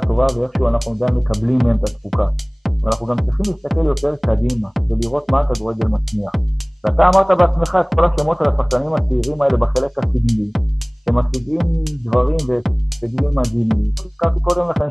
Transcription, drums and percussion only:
0.03 kick loud
0.29 closed hi-hat medium
0.55 kick loud
0.81 closed hi-hat medium
1.08 kick loud
1.34 closed hi-hat medium
1.60 kick loud
1.87 closed hi-hat medium
2.13 kick loud
2.39 closed hi-hat medium
2.66 kick loud
2.92 closed hi-hat medium
3.18 kick loud
3.45 closed hi-hat medium
3.71 kick loud
3.97 closed hi-hat medium
4.24 kick loud
4.50 closed hi-hat medium
4.76 kick loud
5.03 closed hi-hat medium
5.29 kick loud
5.55 closed hi-hat medium
5.81 kick loud
6.08 closed hi-hat medium
6.34 kick loud
6.60 closed hi-hat medium
6.87 kick loud
7.13 closed hi-hat medium
7.39 kick loud
7.66 closed hi-hat medium
7.92 kick loud
8.18 closed hi-hat medium
8.45 kick loud
8.71 closed hi-hat medium
8.97 kick loud
9.24 closed hi-hat medium
9.50 kick loud
9.76 closed hi-hat medium
10.02 kick loud
10.29 closed hi-hat medium
10.55 kick loud
10.81 closed hi-hat medium
11.08 kick loud
11.34 closed hi-hat medium
11.60 kick loud
11.87 closed hi-hat medium
12.13 kick loud
12.39 closed hi-hat medium
12.66 kick loud
12.92 closed hi-hat medium
13.18 kick loud
13.45 closed hi-hat medium
13.71 kick loud
13.97 closed hi-hat medium
14.24 kick loud
14.50 closed hi-hat medium
14.76 kick loud

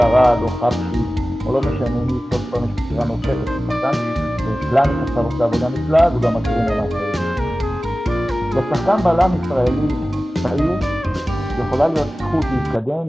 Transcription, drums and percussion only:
0.02 kick loud
0.02 ride medium
0.24 kick medium
0.24 snare soft
0.24 ride medium
0.47 snare soft
0.47 ride medium
0.71 snare loud
0.71 ride medium
0.94 kick medium
0.94 snare soft
0.94 ride medium
1.17 kick loud
1.17 ride medium
1.40 ride medium
1.63 kick loud
1.63 ride medium
1.86 kick medium
1.86 ride medium
2.09 ride medium
2.32 snare loud
2.32 ride medium
2.55 ride medium
2.78 kick loud
2.78 ride medium
3.01 ride medium
3.24 kick loud
3.24 ride medium
3.47 kick medium
3.47 ride medium
3.70 ride medium
3.93 snare loud
3.93 ride medium
4.16 kick medium
4.16 snare soft
4.16 ride medium
4.39 kick loud
4.39 ride medium
4.62 ride medium
4.84 kick loud
4.84 ride medium
5.07 kick medium
5.07 ride medium
5.31 ride medium
5.53 snare loud
5.53 ride medium
5.76 ride medium
5.98 kick loud
5.98 ride medium
6.22 snare soft
6.22 ride medium
6.45 kick loud
6.45 ride medium
6.68 kick medium
6.68 ride medium
6.91 ride medium
7.14 snare loud
7.14 ride medium
7.37 kick medium
7.37 ride medium
7.60 kick loud
7.60 ride medium
7.83 ride medium
8.06 kick loud
8.06 ride medium
8.29 kick medium
8.29 snare soft
8.29 ride medium
8.51 ride medium
8.75 snare loud
8.75 ride medium
8.98 snare soft
8.98 ride medium
9.21 kick loud
9.21 snare soft
9.21 ride medium
9.44 ride medium
9.66 kick loud
9.66 ride medium
9.90 kick medium
9.90 ride medium
10.13 ride medium
10.36 snare loud
10.36 ride medium
10.58 kick medium
10.58 ride medium
10.81 kick loud
10.81 snare medium
11.05 mid tom medium
11.16 snare medium
11.27 kick loud
11.27 ride medium
11.27 crash medium
11.50 kick medium
11.50 ride medium
11.73 snare soft
11.73 ride medium
11.96 snare loud
11.96 ride medium
12.18 ride medium
12.42 kick loud
12.42 ride medium
12.65 ride medium

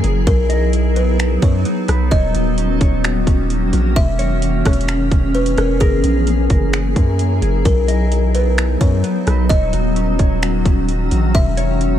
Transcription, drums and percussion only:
0.04 closed hi-hat medium
0.27 kick loud
0.27 closed hi-hat medium
0.50 closed hi-hat medium
0.73 closed hi-hat medium
0.96 closed hi-hat medium
1.20 finger snap loud
1.20 closed hi-hat medium
1.42 kick loud
1.42 closed hi-hat medium
1.65 closed hi-hat medium
1.88 cross-stick medium
1.88 closed hi-hat medium
2.12 kick loud
2.12 closed hi-hat medium
2.35 closed hi-hat medium
2.58 closed hi-hat medium
2.81 kick loud
2.81 closed hi-hat medium
3.04 finger snap loud
3.04 closed hi-hat medium
3.27 kick loud
3.27 closed hi-hat medium
3.50 closed hi-hat medium
3.73 closed hi-hat medium
3.96 kick loud
3.96 closed hi-hat medium
4.19 closed hi-hat medium
4.42 closed hi-hat medium
4.65 kick loud
4.65 cross-stick medium
4.65 closed hi-hat medium
4.73 closed hi-hat medium
4.81 closed hi-hat medium
4.88 finger snap loud
4.88 closed hi-hat medium
5.11 kick loud
5.11 closed hi-hat medium
5.34 closed hi-hat soft
5.46 closed hi-hat medium
5.58 cross-stick medium
5.58 closed hi-hat medium
5.81 kick loud
5.81 closed hi-hat medium
6.04 closed hi-hat medium
6.27 closed hi-hat medium
6.50 kick medium
6.50 closed hi-hat medium
6.73 finger snap loud
6.73 closed hi-hat medium
6.96 kick loud
6.96 closed hi-hat medium
7.19 closed hi-hat medium
7.42 closed hi-hat medium
7.65 kick loud
7.65 closed hi-hat medium
7.88 closed hi-hat medium
8.12 closed hi-hat medium
8.35 closed hi-hat medium
8.58 finger snap loud
8.58 closed hi-hat medium
8.81 kick loud
8.81 closed hi-hat medium
9.04 closed hi-hat medium
9.27 cross-stick medium
9.27 closed hi-hat medium
9.50 kick loud
9.50 closed hi-hat medium
9.73 closed hi-hat medium
9.96 closed hi-hat medium
10.19 kick medium
10.19 closed hi-hat medium
10.43 finger snap loud
10.43 closed hi-hat medium
10.65 kick loud
10.65 closed hi-hat medium
10.89 closed hi-hat medium
11.11 closed hi-hat medium
11.35 kick loud
11.35 closed hi-hat medium
11.57 closed hi-hat medium
11.81 closed hi-hat medium

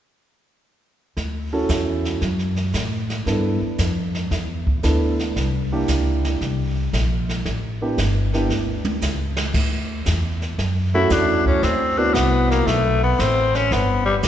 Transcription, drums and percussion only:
1.17 brush sweep soft
1.17 kick soft
1.17 snare soft
1.69 kick soft
1.69 snare soft
1.69 hi-hat pedal medium
2.05 snare soft
2.21 brush sweep soft
2.21 kick soft
2.21 snare soft
2.39 snare soft
2.56 snare soft
2.73 kick soft
2.73 snare soft
2.73 hi-hat pedal soft
3.10 snare soft
3.26 brush sweep soft
3.26 kick soft
3.26 snare soft
3.78 kick soft
3.78 snare medium
3.78 hi-hat pedal medium
4.14 snare soft
4.31 brush sweep soft
4.31 kick soft
4.31 snare soft
4.67 kick soft
4.83 kick soft
4.83 snare soft
4.83 hi-hat pedal soft
5.19 snare soft
5.36 brush sweep soft
5.36 kick soft
5.36 snare soft
5.88 kick soft
5.88 snare medium
5.88 hi-hat pedal medium
6.25 snare soft
6.41 brush sweep soft
6.41 kick soft
6.41 snare soft
6.93 kick soft
6.93 snare soft
6.93 hi-hat pedal medium
7.29 snare soft
7.45 brush sweep soft
7.45 kick soft
7.45 snare soft
7.97 kick soft
7.97 snare medium
7.97 hi-hat pedal medium
8.33 snare soft
8.50 snare soft
8.85 high tom soft
9.02 snare soft
9.02 hi-hat pedal soft
9.37 snare medium
9.54 brush sweep soft
9.54 kick medium
9.54 snare soft
9.54 crash medium
10.05 kick soft
10.05 snare medium
10.05 hi-hat pedal medium
10.42 snare soft
10.58 brush sweep soft
10.58 kick soft
10.58 snare soft
11.10 kick soft
11.10 snare soft
11.10 hi-hat pedal soft
11.46 kick soft
11.63 brush sweep soft
11.63 kick soft
11.63 snare soft
12.15 kick soft
12.15 snare medium
12.15 hi-hat pedal medium
12.51 snare soft
12.67 brush sweep soft
12.67 kick soft
12.67 snare soft
13.19 kick soft
13.19 snare medium
13.19 hi-hat pedal soft
13.55 snare soft
13.71 brush sweep soft
13.71 kick soft
13.71 snare soft
14.23 kick soft
14.23 snare medium
14.23 hi-hat pedal medium

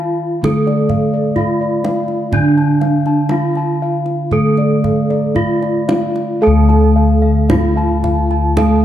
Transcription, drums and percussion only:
0.44 kendang high soft
0.44 kendang low medium
0.67 kendang slap soft
0.89 kendang low medium
1.36 kendang low soft
1.85 kendang high medium
2.08 kendang slap soft
2.33 kendang low medium
2.58 kendang slap soft
2.81 kendang high soft
3.06 kendang slap soft
3.29 kendang high medium
3.55 kendang slap soft
4.06 kendang slap soft
4.31 kendang low soft
4.57 kendang slap soft
4.84 kendang low medium
5.10 kendang slap soft
5.36 kendang low medium
5.62 kendang slap soft
5.89 kendang high medium
6.16 kendang slap soft
6.70 kendang slap soft
7.50 kendang slap soft
7.50 kendang high medium
7.50 kendang low medium
8.04 kendang slap soft
8.04 kendang low medium
8.31 kendang slap soft
8.57 kendang high medium
8.57 kendang low medium

